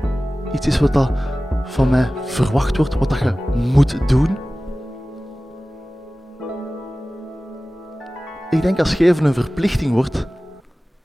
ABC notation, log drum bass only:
X:1
M:4/4
L:1/16
Q:"Swing 16ths" 1/4=113
K:F#m
V:1 name="Log drum bass" clef=bass
F,,,6 F,,,2 F,,,3 A,,, z F,,, A,,,2 | z3 F,,,3 F,,,2 F,, z F,,, z A,,, z F,,, F,,, | z16 | z16 |
z16 |]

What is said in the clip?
iets is wat dat van mij verwacht wordt, wat dat je moet doen. Ik denk als geven een verplichting wordt,